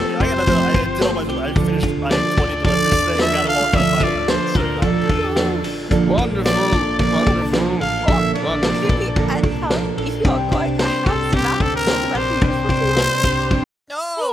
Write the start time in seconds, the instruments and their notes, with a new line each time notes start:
Already playing: clean electric guitar F3 F4 G4, steel-string acoustic guitar A3 C4 F4 G4, trumpet A4
0.19 fingered electric bass F1, steel-string acoustic guitar C4 F4 G4, trumpet C5, kick, ride
0.47 steel-string acoustic guitar F3 A3 C4 F4 G4, kick, ride
0.74 fingered electric bass G1, steel-string acoustic guitar C4 F4, kick, ride
1.01 steel-string acoustic guitar A3 C4 F4 G4, snare, ride
1.28 fingered electric bass C2, steel-string acoustic guitar C4 F4 G4, ride
1.55 fingered electric bass D2, steel-string acoustic guitar D3 F3 D4 F4 A4, kick, ride
1.83 steel-string acoustic guitar D4 F4 A4, kick, ride
1.97 fingered electric bass D2
2.10 steel-string acoustic guitar F3 D4 F4 A4, trumpet D5, snare, ride
2.37 fingered electric bass D2, steel-string acoustic guitar D4 F4 A4, clean electric guitar G4, kick, ride
2.51 clean electric guitar A4
2.64 steel-string acoustic guitar D3 F3 D4 F4 A4, trumpet D5, kick, ride
2.91 fingered electric bass E2, steel-string acoustic guitar D4 F4 A4, kick, ride
3.19 steel-string acoustic guitar F3 D4 F4 A4, trumpet E5, snare, ride
3.46 fingered electric bass C2, steel-string acoustic guitar D4 F4 A4, trumpet F5, ride
3.73 fingered electric bass D2, steel-string acoustic guitar D3 F3 D4 F4 A4, trumpet E5, kick, ride
4.00 steel-string acoustic guitar D4 F4 A4, trumpet D5, kick, ride
4.14 fingered electric bass D2
4.28 steel-string acoustic guitar F3 D4 F4 A4, trumpet C5, snare, ride
4.55 fingered electric bass D2, steel-string acoustic guitar D4 F4 A4, trumpet A#4, kick, snare, ride
4.82 steel-string acoustic guitar D3 F3 D4 F4 A4, trumpet A4, kick, ride
5.08 fingered electric bass E2, steel-string acoustic guitar D4 F4 A4, kick, ride
5.36 steel-string acoustic guitar F3 D4 F4 A4, snare, ride
5.63 fingered electric bass A1, steel-string acoustic guitar D4 F4 A4, open hi-hat, ride
5.89 fingered electric bass A#1, steel-string acoustic guitar A#2 D3 F3 A#3 D4 A4, synth keys A#3 D4 F4, kick, hi-hat pedal, ride
5.93 synth keys A4
6.18 steel-string acoustic guitar F3 A#3 D4 A4, kick, ride
6.31 fingered electric bass A#1
6.45 steel-string acoustic guitar F3 A#3 D4 A4, trumpet D5, snare, ride
6.71 fingered electric bass A#1, steel-string acoustic guitar F3 A#3 D4 A4, kick, snare, ride
6.99 steel-string acoustic guitar A#2 D3 F3 A#3 D4 A4, trumpet D5, kick, ride
7.25 fingered electric bass C2, steel-string acoustic guitar F3 A#3 D4 A4, kick, ride
7.52 steel-string acoustic guitar F3 A#3 D4 A4, snare, ride
7.79 fingered electric bass A1, steel-string acoustic guitar F3 A#3 D4 A4, trumpet F5, ride
8.06 fingered electric bass A#1, steel-string acoustic guitar A#2 D3 F3 A#3 D4 A4, synth keys A#3 D4 F4 A4, trumpet E5, kick, ride
8.34 steel-string acoustic guitar F3 A#3 D4 A4, trumpet D5, ride
8.48 fingered electric bass A#1
8.62 steel-string acoustic guitar F3 A#3 D4 A4, snare, ride
8.89 fingered electric bass A#1, steel-string acoustic guitar F3 A#3 D4 A4, kick, ride
9.16 steel-string acoustic guitar A#2 D3 F3 A#3 D4 A4, kick, ride
9.43 fingered electric bass C2, steel-string acoustic guitar F3 A#3 D4 A4, kick, ride
9.70 steel-string acoustic guitar F3 A#3 D4 A4, snare, ride
9.97 fingered electric bass A#1, steel-string acoustic guitar F3 A#3 D4 A4, ride
10.23 fingered electric bass C2, steel-string acoustic guitar C3 G3 C4 D4 G4, synth keys C4 D4 G4, kick, ride
10.27 synth keys C5
10.51 steel-string acoustic guitar C4 D4 G4, kick, ride
10.66 fingered electric bass C2
10.78 steel-string acoustic guitar G3 C4 D4 G4, trumpet C5, snare, ride
11.05 fingered electric bass C2, steel-string acoustic guitar C4 D4 G4, trumpet A4, kick, snare, ride
11.32 steel-string acoustic guitar C3 G3 C4 D4 G4, trumpet G4, kick, ride
11.59 fingered electric bass D2, steel-string acoustic guitar C4 D4 G4, trumpet A4, kick, ride
11.76 trumpet A#4
11.86 steel-string acoustic guitar G3 C4 D4 G4, snare, ride
12.14 fingered electric bass A#1, steel-string acoustic guitar C4 D4 G4, trumpet C5, ride
12.41 fingered electric bass C2, steel-string acoustic guitar C3 G3 C4 D4 G4, synth keys C4 D4 G4 C5, trumpet C5, kick, ride
12.69 steel-string acoustic guitar C4 D4 G4, kick, ride
12.83 fingered electric bass C2
12.96 steel-string acoustic guitar G3 D4, clean electric guitar C4, snare, ride
13.23 fingered electric bass C2, steel-string acoustic guitar C4 D4 G4, kick, ride
13.51 steel-string acoustic guitar C3 G3 C4 D4 G4, kick, ride